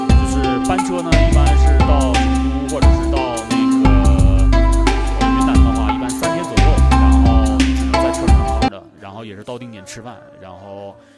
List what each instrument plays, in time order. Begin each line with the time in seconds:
0.09 fm bass C2, oud C4, kick, shaker
0.31 shaker
0.44 oud G4
0.65 shaker
0.78 low woodblock, shaker
0.99 shaker
1.12 fm bass G1, oud E4, snare
1.32 fm bass C2, shaker
1.46 oud G4, shaker
1.67 shaker
1.80 oud C4, kick, low woodblock
2.01 shaker
2.14 oud G4, snare, shaker
2.35 shaker
2.69 shaker
2.82 fm bass C2, oud E4, kick, low woodblock, shaker
3.03 shaker
3.16 oud G4
3.37 shaker
3.51 oud C4, shaker
3.71 shaker
3.85 fm bass G1, oud G4, low woodblock
4.04 fm bass C2, shaker
4.18 fm bass G1, kick, shaker
4.39 shaker
4.53 oud E4
4.73 shaker
4.87 oud G4, snare, low woodblock, shaker
5.07 shaker
5.21 oud C4
5.41 shaker
5.55 fm bass C2, oud G4, kick, shaker
5.75 shaker
5.89 low woodblock
6.09 shaker
6.23 oud E4, shaker
6.44 shaker
6.57 fm bass G1, oud G4, snare
6.77 fm bass C2, shaker
6.91 oud C4, low woodblock, shaker
7.12 shaker
7.25 oud G4, kick
7.46 shaker
7.60 snare, shaker
7.80 shaker
7.94 oud E4, low woodblock
8.14 shaker
8.28 fm bass C2, oud G4, kick, shaker
8.48 shaker
8.62 oud C4